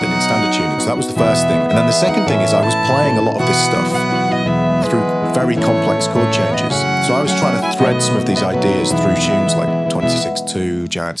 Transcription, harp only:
X:1
M:3/4
L:1/8
Q:1/4=162
K:E
V:1 name="Harp" clef=bass
z6 | E, G, B, E, e E, | A,, E, A, A,, E A,, | B,, E, F, B,, E B,, |
E, G, B, E, e E, | A,, E, A, A,, E A,, | F, A, C F, f F, | B,, F, A, B,, D B,, |
E, G, B, E, e E, | [E,G,B,E] z4 z |]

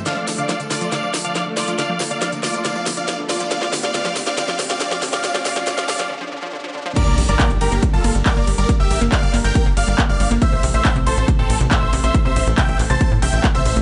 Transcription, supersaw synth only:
X:1
M:4/4
L:1/16
Q:1/4=139
K:Dm
V:1 name="Supersaw synth"
[df]2 z [df]2 z [Fd]2 [df]2 z [df]2 z [Fd]2 | [df]2 z [df]2 z [Fd]2 [df]2 z [df]2 z [Fd]2 | [df]2 z [df] [df]2 z [df] [df]2 z [df] [df]2 z [df] | [df]2 [df]2 [df]2 [df]2 z8 |
[Bd]2 z [Bd]2 z [GB]2 z [FA]2 z [Bd]2 z [Bd] | z [Ge]2 z [df]2 z [Bg]2 z [df]2 z [df]2 z | [ce]2 z [ce]2 z [Ac]2 z [CA]2 z [ce]2 z [ce] | z [ce]2 z [eg]2 z [ca]2 z [eg]2 z [ce]2 z |]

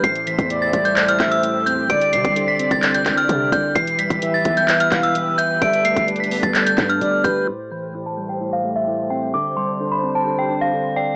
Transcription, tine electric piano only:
X:1
M:4/4
L:1/8
Q:1/4=129
K:Am
V:1 name="Tine electric piano" clef=bass
A,, E, A,, G, A,, A, A,, C | D, G, D, C D, D D, d | E, G, E, B, E, E E, e | G, A, G, B, G, D G, G |
A,, E, A,, G, A,, A, A,, C | D, G, D, C D, D D, d |]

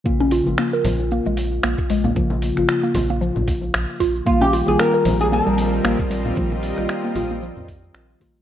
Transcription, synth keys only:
X:1
M:4/4
L:1/16
Q:"Swing 16ths" 1/4=114
K:Bbdor
V:1 name="Synth keys" clef=bass
[D,F,B,F]3 [D,F,B,F]12- [D,F,B,F] | [D,F,B,F]3 [D,F,B,F]12- [D,F,B,F] | [E,G,B,F]3 [E,G,B,F]12- [E,G,B,F] | [E,G,B,F]3 [E,G,B,F]8- [E,G,B,F]3 [E,G,B,F]2 |]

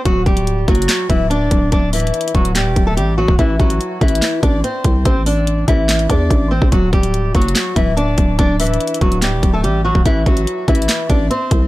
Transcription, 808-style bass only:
X:1
M:4/4
L:1/16
Q:1/4=144
K:Dmix
V:1 name="808-style bass" clef=bass
D,,,2 D,,,4 F,,,2 z2 D,,,4 D,,,2 | D,,,4 z2 D,,,3 E,,, D,,,2 A,,,3 C,,, | A,,,2 A,,,2 z2 A,,,2 z2 A,,,2 z2 C,,2 | A,,,6 A,,,4 E,,2 A,,,3 A,,, |
D,,,2 D,,,4 F,,,2 z2 D,,,4 D,,,2 | D,,,4 z2 D,,,3 E,,, D,,,2 A,,,3 C,,, | A,,,2 A,,,2 z2 A,,,2 z2 A,,,2 z2 C,,2 |]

